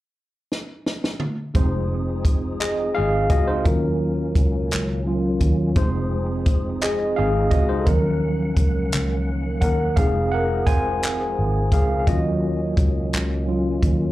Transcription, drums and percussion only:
0.52 snare
0.86 snare
1.04 snare
1.20 mid tom
1.55 kick, closed hi-hat
2.25 kick, closed hi-hat
2.60 clap, closed hi-hat
3.30 kick, closed hi-hat
3.65 kick, closed hi-hat
4.35 kick, closed hi-hat
4.71 clap, closed hi-hat
5.41 kick, closed hi-hat
5.76 kick, closed hi-hat
6.46 kick, closed hi-hat
6.81 clap, closed hi-hat
7.51 kick, closed hi-hat
7.87 kick, closed hi-hat
8.57 kick, closed hi-hat
8.92 clap, closed hi-hat
9.62 kick, closed hi-hat
9.97 kick, closed hi-hat
10.67 kick, closed hi-hat
11.03 clap, closed hi-hat
11.72 kick, closed hi-hat
12.07 kick, closed hi-hat
12.77 kick, closed hi-hat
13.13 clap, closed hi-hat
13.83 kick, closed hi-hat

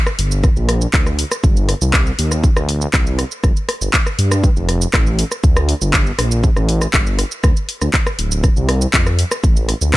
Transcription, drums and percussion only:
0.07 cross-stick, shaker
0.19 open hi-hat
0.32 shaker
0.44 kick, cross-stick, shaker
0.57 shaker
0.69 cross-stick, open hi-hat
0.82 shaker
0.94 kick, clap, shaker
1.07 cross-stick, shaker
1.19 open hi-hat
1.32 cross-stick, shaker
1.44 kick, shaker
1.57 shaker
1.69 cross-stick, open hi-hat
1.82 shaker
1.94 kick, cross-stick, clap, shaker
2.07 shaker
2.19 open hi-hat
2.32 cross-stick, shaker
2.44 kick, shaker
2.57 cross-stick, shaker
2.69 open hi-hat
2.82 shaker
2.94 kick, cross-stick, clap, shaker
3.07 shaker
3.19 cross-stick, open hi-hat
3.31 shaker
3.44 kick, cross-stick, shaker
3.57 shaker
3.69 cross-stick, open hi-hat
3.81 shaker
3.94 kick, clap, shaker
4.07 cross-stick, shaker
4.19 open hi-hat
4.32 cross-stick, shaker
4.44 kick, shaker
4.57 shaker
4.69 cross-stick, open hi-hat
4.82 shaker
4.94 kick, cross-stick, clap, shaker
5.07 shaker
5.19 open hi-hat
5.32 cross-stick, shaker
5.44 kick, shaker
5.57 cross-stick, shaker
5.69 open hi-hat
5.82 shaker
5.94 kick, cross-stick, clap, shaker
6.07 shaker
6.19 cross-stick, open hi-hat
6.32 shaker
6.44 kick, shaker
6.57 cross-stick, shaker
6.69 open hi-hat
6.82 cross-stick, shaker
6.94 kick, clap, shaker
7.07 shaker
7.19 cross-stick, open hi-hat
7.32 shaker
7.44 kick, cross-stick, shaker
7.57 shaker
7.69 open hi-hat
7.82 cross-stick, shaker
7.94 kick, clap, shaker
8.07 cross-stick, shaker
8.19 open hi-hat
8.32 shaker
8.44 kick, cross-stick, shaker
8.57 shaker
8.69 cross-stick, open hi-hat
8.82 shaker
8.94 kick, clap, shaker
9.07 cross-stick, shaker
9.19 open hi-hat
9.31 cross-stick, shaker
9.44 kick, shaker
9.56 shaker
9.69 cross-stick, open hi-hat
9.81 shaker

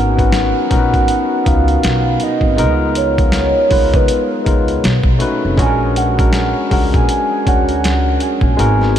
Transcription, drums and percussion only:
0.19 kick, closed hi-hat
0.32 snare, closed hi-hat
0.71 kick, closed hi-hat
0.94 kick, closed hi-hat
1.08 closed hi-hat
1.46 kick, closed hi-hat
1.68 closed hi-hat
1.83 snare, closed hi-hat
2.20 closed hi-hat
2.41 kick
2.58 closed hi-hat
2.95 closed hi-hat
3.18 kick, closed hi-hat
3.32 snare, closed hi-hat
3.71 kick, open hi-hat
3.94 kick, closed hi-hat
4.08 closed hi-hat
4.46 kick, closed hi-hat
4.68 closed hi-hat
4.84 snare, closed hi-hat
5.04 kick
5.20 closed hi-hat
5.58 kick, closed hi-hat
5.96 closed hi-hat
6.19 kick, closed hi-hat
6.33 snare, closed hi-hat
6.71 kick, open hi-hat
6.94 kick, closed hi-hat
7.09 closed hi-hat
7.47 kick, closed hi-hat
7.69 closed hi-hat
7.84 snare, closed hi-hat
8.20 closed hi-hat
8.41 kick
8.59 closed hi-hat
8.81 snare

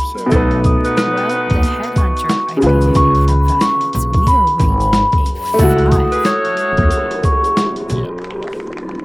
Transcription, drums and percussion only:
0.18 closed hi-hat, shaker
0.31 kick, closed hi-hat, shaker
0.51 closed hi-hat
0.64 kick, closed hi-hat, shaker
0.85 closed hi-hat, shaker
0.97 snare, closed hi-hat, shaker
1.17 closed hi-hat
1.29 closed hi-hat, shaker
1.50 kick, closed hi-hat
1.63 closed hi-hat, shaker
1.83 closed hi-hat
1.96 kick, closed hi-hat, shaker
2.17 closed hi-hat, shaker
2.29 snare, closed hi-hat, shaker
2.49 closed hi-hat
2.62 closed hi-hat, shaker
2.81 closed hi-hat, shaker
2.95 kick, closed hi-hat, shaker
3.15 closed hi-hat
3.28 closed hi-hat, shaker
3.48 closed hi-hat, shaker
3.61 snare, closed hi-hat, shaker
3.81 closed hi-hat
3.93 closed hi-hat, shaker
4.13 kick, closed hi-hat
4.27 kick, closed hi-hat, shaker
4.47 closed hi-hat
4.60 kick, closed hi-hat, shaker
4.81 closed hi-hat, shaker
4.93 snare, closed hi-hat, shaker
5.12 kick, closed hi-hat
5.26 closed hi-hat, shaker
5.45 closed hi-hat, shaker
5.59 kick, closed hi-hat, shaker
5.79 closed hi-hat
5.92 kick, closed hi-hat, shaker
6.12 closed hi-hat, shaker
6.25 snare, closed hi-hat, shaker
6.45 closed hi-hat
6.57 closed hi-hat, shaker
6.77 kick, closed hi-hat
6.91 closed hi-hat, shaker
7.11 closed hi-hat
7.23 kick, closed hi-hat, shaker
7.44 closed hi-hat, shaker
7.57 snare, closed hi-hat, shaker
7.76 closed hi-hat
7.90 closed hi-hat, shaker

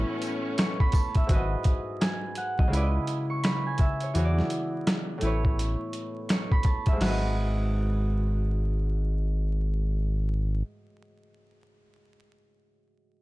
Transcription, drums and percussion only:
0.22 closed hi-hat, tambourine
0.58 snare, closed hi-hat
0.80 kick
0.92 kick, closed hi-hat, tambourine
1.15 kick, closed hi-hat
1.29 kick, closed hi-hat
1.64 kick, closed hi-hat
2.01 snare, closed hi-hat
2.35 closed hi-hat
2.59 kick
2.73 closed hi-hat
3.07 closed hi-hat
3.44 snare, closed hi-hat
3.78 kick, closed hi-hat
4.00 closed hi-hat
4.15 closed hi-hat
4.39 snare
4.50 closed hi-hat
4.87 snare, closed hi-hat
5.21 closed hi-hat
5.45 kick
5.59 closed hi-hat
5.93 closed hi-hat
6.29 snare, closed hi-hat
6.52 kick
6.63 kick, closed hi-hat
6.86 kick, closed hi-hat
7.01 snare, crash

